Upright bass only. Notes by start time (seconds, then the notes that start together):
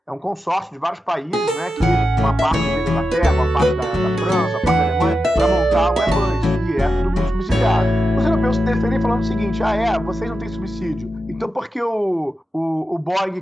1.80 A1
2.51 E1
3.23 D2
3.93 A1
4.63 E2
5.36 B1
6.07 A1
6.78 E1
7.50 A1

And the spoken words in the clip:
É um consórcio de vários países, né, que uma parte vem da Inglaterra, uma parte da, da França, uma parte da Alemanha, para montar o Airbus. E é tudo muito subsidiado. Os europeus se defendem falando o seguinte: ah, é, vocês não têm subsídio. Então, por que o, o, o Boeing